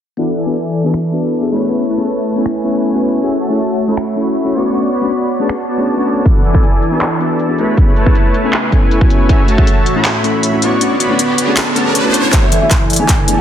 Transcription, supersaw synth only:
0.18 0.35 E3 medium
0.18 0.35 E4 medium
0.18 0.35 A4 medium
0.18 0.35 D5 medium
0.18 0.35 F#5 medium
0.37 0.82 E3 loud
0.37 0.82 E4 medium
0.37 0.82 A4 medium
0.37 0.82 D5 medium
0.37 0.82 G#5 loud
0.85 1.49 E3 medium
0.85 1.49 E4 medium
0.85 1.49 A4 medium
0.85 1.49 D5 medium
0.85 1.49 A5 medium
1.51 1.87 A3 medium
1.51 1.87 E4 medium
1.51 1.87 B4 medium
1.51 1.87 C#5 medium
1.51 1.87 B5 medium
1.89 2.34 A3 medium
1.89 2.34 E4 medium
1.89 2.34 B4 medium
1.89 2.34 C#5 medium
1.89 2.34 A5 medium
2.36 2.62 A3 medium
2.36 2.62 E4 medium
2.36 2.62 B4 medium
2.36 2.62 C#5 medium
2.36 2.62 G#5 medium
2.64 2.91 A3 medium
2.64 2.91 E4 medium
2.64 2.91 B4 medium
2.64 2.91 C#5 medium
2.64 2.91 G#5 loud
2.94 3.20 A3 medium
2.94 3.20 E4 medium
2.94 3.20 B4 medium
2.94 3.20 C#5 medium
2.94 3.19 G#5 loud
3.21 3.38 A3 medium
3.21 3.38 F#4 medium
3.21 3.38 C#5 medium
3.21 3.38 E5 medium
3.21 3.38 G#5 loud
3.40 3.86 A3 loud
3.40 3.86 F#4 medium
3.40 3.86 C#5 medium
3.40 3.86 E5 medium
3.40 3.86 A5 loud
3.88 4.52 A3 medium
3.88 4.52 F#4 medium
3.88 4.52 C#5 medium
3.88 4.52 E5 medium
3.88 4.52 B5 medium
4.54 4.90 B3 medium
4.54 4.90 F#4 medium
4.54 4.90 C#5 medium
4.54 4.90 D5 medium
4.54 4.90 C#6 medium
4.92 5.38 B3 medium
4.92 5.38 F#4 medium
4.92 5.38 C#5 medium
4.92 5.38 D5 medium
4.92 5.38 B5 medium
5.40 5.66 B3 medium
5.40 5.66 F#4 medium
5.40 5.66 C#5 medium
5.40 5.66 D5 medium
5.40 5.66 A5 medium
5.68 5.95 B3 medium
5.68 5.95 F#4 medium
5.68 5.95 C#5 medium
5.68 5.95 D5 medium
5.68 5.95 A5 loud
5.97 6.23 B3 medium
5.97 6.23 F#4 medium
5.97 6.23 C#5 medium
5.97 6.23 D5 medium
5.97 6.23 A5 loud
6.25 6.42 E3 medium
6.25 6.42 E4 medium
6.25 6.42 A4 medium
6.25 6.42 D5 medium
6.25 6.42 F#5 medium
6.44 6.90 E3 medium
6.44 6.90 E4 medium
6.44 6.90 A4 medium
6.44 6.90 D5 medium
6.44 6.90 G#5 loud
6.92 7.56 E3 medium
6.92 7.56 E4 medium
6.92 7.56 A4 medium
6.92 7.56 D5 medium
6.92 7.56 A5 medium
7.58 7.94 A3 medium
7.58 7.94 E4 medium
7.58 7.94 B4 medium
7.58 7.94 C#5 medium
7.58 7.94 B5 medium
7.96 8.42 A3 medium
7.96 8.42 E4 medium
7.96 8.42 B4 medium
7.96 8.42 C#5 medium
7.96 8.42 A5 medium
8.44 8.70 A3 medium
8.44 8.70 E4 medium
8.44 8.70 B4 medium
8.44 8.70 C#5 medium
8.44 8.70 G#5 medium
8.72 8.99 A3 medium
8.72 8.99 E4 medium
8.72 8.99 B4 medium
8.72 8.99 C#5 medium
8.72 8.99 G#5 loud
9.01 9.27 A3 medium
9.01 9.27 E4 medium
9.01 9.27 B4 medium
9.01 9.27 C#5 medium
9.01 9.27 G#5 loud
9.29 9.46 A3 medium
9.29 9.46 F#4 medium
9.29 9.46 C#5 medium
9.29 9.46 E5 medium
9.29 9.46 G#5 medium
9.48 9.94 A3 loud
9.48 9.94 F#4 medium
9.48 9.94 C#5 medium
9.48 9.94 E5 medium
9.48 9.94 A5 loud
9.96 10.60 A3 medium
9.96 10.60 F#4 medium
9.96 10.60 C#5 medium
9.96 10.60 E5 medium
9.96 10.60 B5 medium
10.62 10.98 B3 medium
10.62 10.98 F#4 medium
10.62 10.98 C#5 medium
10.62 10.98 D5 medium
10.62 10.98 C#6 medium
11.00 11.46 B3 medium
11.00 11.46 F#4 medium
11.00 11.46 C#5 medium
11.00 11.46 D5 medium
11.00 11.46 B5 medium
11.48 11.74 B3 medium
11.48 11.74 F#4 medium
11.48 11.74 C#5 medium
11.48 11.74 D5 medium
11.48 11.74 A5 medium
11.76 12.03 B3 medium
11.76 12.03 F#4 medium
11.76 12.03 C#5 medium
11.76 12.03 D5 medium
11.76 12.03 A5 loud
12.05 12.31 B3 medium
12.05 12.31 F#4 medium
12.05 12.31 C#5 medium
12.05 12.31 D5 medium
12.05 12.31 A5 loud
12.33 12.50 E3 medium
12.33 12.50 E4 medium
12.33 12.50 A4 medium
12.33 12.50 D5 medium
12.33 12.50 F#5 loud
12.52 12.98 E3 medium
12.52 12.98 E4 medium
12.52 12.98 A4 medium
12.52 12.98 D5 medium
12.52 12.98 G#5 loud
13.00 13.40 E3 medium
13.00 13.40 E4 medium
13.00 13.40 A4 medium
13.00 13.40 D5 medium
13.00 13.40 A5 medium

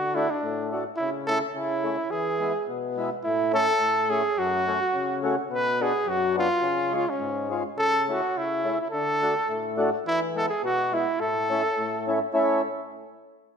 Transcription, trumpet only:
0.00 0.16 F#4 loud
0.15 0.32 E4 medium
0.30 0.72 D4 medium
0.96 1.10 E4 medium
1.27 1.39 A4 loud
1.55 2.12 E4 medium
2.10 2.67 G#4 medium
3.23 3.51 E4 medium
3.53 4.11 A4 loud
4.09 4.40 G#4 medium
4.38 5.24 F#4 loud
5.53 5.83 B4 loud
5.82 6.10 G#4 medium
6.09 6.38 F#4 loud
6.39 6.91 F4 loud
6.95 7.11 F4 medium
7.09 7.52 C#4 medium
7.78 8.06 A4 loud
8.11 8.39 F#4 medium
8.37 8.79 E4 medium
8.81 8.90 E4 medium
8.90 9.73 A4 loud
10.06 10.20 E4 loud
10.37 10.48 A4 loud
10.49 10.61 G#4 medium
10.65 10.95 F#4 loud
10.94 11.22 E4 medium
11.20 12.07 A4 loud
12.31 12.60 A4 medium

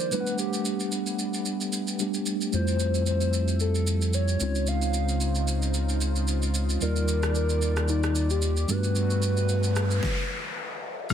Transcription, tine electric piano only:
0.00 0.14 F3 medium
0.00 0.13 A#3 medium
0.00 0.13 D4 medium
0.00 0.14 D#4 medium
0.00 0.13 G4 medium
0.11 1.95 G3 medium
0.11 1.96 A3 medium
0.11 1.96 B3 medium
0.11 1.96 D4 medium
0.11 0.20 E4 medium
0.20 2.00 F#5 medium
2.00 2.51 G3 medium
2.00 2.52 A3 soft
2.00 2.53 B3 medium
2.00 2.54 D4 medium
2.00 2.54 G4 medium
2.52 4.36 G3 medium
2.52 4.37 A3 medium
2.52 4.37 C4 medium
2.52 4.37 E4 medium
2.52 4.38 F4 medium
4.40 6.50 G#3 medium
4.40 6.51 C4 medium
4.40 6.51 C#4 medium
4.40 6.52 D#4 medium
4.40 6.52 F4 medium
6.81 8.65 G3 medium
6.81 8.65 A#3 medium
6.81 8.66 D#4 medium
6.81 8.66 F4 medium
6.81 8.66 D5 medium
8.68 10.00 G3 medium
8.68 10.00 A3 medium
8.68 10.01 B3 medium
8.68 10.01 D4 medium
8.68 10.01 F#4 medium
11.10 11.13 F3 medium

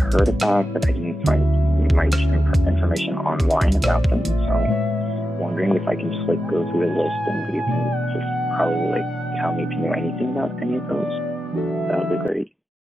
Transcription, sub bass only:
0.00 0.34 A1 medium
1.26 2.51 D2 loud
2.54 2.91 E2 medium
3.40 3.48 D2 soft
3.62 3.80 D2 loud
3.84 4.02 A#1 loud
4.27 4.45 A1 medium
4.48 4.66 A1 medium

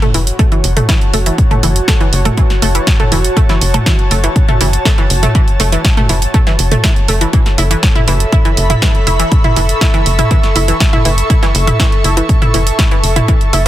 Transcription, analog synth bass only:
0.14 0.32 F#1 medium
0.64 0.81 F#1 loud
1.14 1.31 F#1 medium
1.63 1.80 F#1 loud
2.13 2.30 F#1 loud
2.62 2.80 F#1 loud
3.12 3.29 F#1 medium
3.61 3.79 F#1 loud
4.11 4.28 F#1 loud
4.61 4.78 F#1 loud
5.10 5.27 F#1 medium
5.60 5.77 F#1 loud
6.09 6.27 F#1 loud
6.59 6.76 F#1 loud
7.09 7.26 F#1 medium
7.58 7.75 F#1 loud
8.08 8.25 F#1 loud
8.57 8.75 F#1 loud
9.07 9.24 F#1 medium
9.56 9.74 F#1 loud
10.06 10.23 F#1 loud
10.56 10.73 F#1 loud
11.05 11.22 F#1 medium
11.55 11.72 F#1 loud
12.04 12.22 F#1 loud
12.54 12.71 F#1 loud
13.04 13.21 F#1 medium
13.53 13.67 F#1 loud

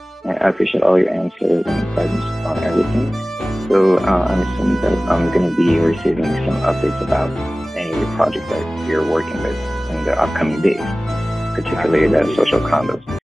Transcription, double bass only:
1.67 2.50 A1 loud
2.54 2.78 E1 medium
2.82 3.07 A1 loud
3.40 3.64 A1 loud
3.98 4.78 B1 loud
4.82 5.06 B1 loud
5.10 5.34 C2 loud
5.67 5.91 G1 loud
5.95 6.23 A#1 medium
6.23 7.04 C2 loud
7.08 7.32 C2 loud
7.36 7.60 D2 loud
7.93 8.17 A1 loud
8.22 8.49 D2 medium
8.50 9.31 E2 loud
9.36 10.18 B1 loud
10.22 10.46 E2 medium
10.79 11.61 A1 loud
11.66 11.90 E1 loud
11.94 12.18 A1 loud
12.52 12.76 A1 loud
13.08 13.19 G1 loud

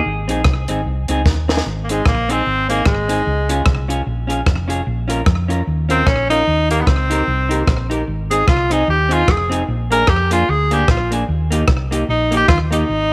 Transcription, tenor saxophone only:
1.84 1.92 A#3 medium
1.90 2.06 G#3 medium
2.08 2.33 A#3 loud
2.31 2.69 C4 loud
2.70 2.88 A#3 medium
2.86 3.90 G#3 medium
5.91 6.08 C4 loud
6.07 6.29 C#4 loud
6.30 6.67 D#4 loud
6.71 6.82 A#3 medium
6.81 6.88 B3 medium
6.87 7.91 C4 medium
8.31 8.46 G#4 loud
8.48 8.73 F4 loud
8.72 8.88 D#4 loud
8.90 9.15 G4 medium
9.13 9.32 F4 loud
9.31 9.53 G#4 medium
9.92 10.11 A#4 loud
10.09 10.32 G4 loud
10.33 10.52 F4 loud
10.50 10.74 G#4 loud
10.73 10.89 G4 medium
10.90 11.11 F4 medium
12.10 12.34 D#4 medium
12.37 12.48 G4 loud
12.48 12.59 F4 loud
12.73 13.13 D#4 loud

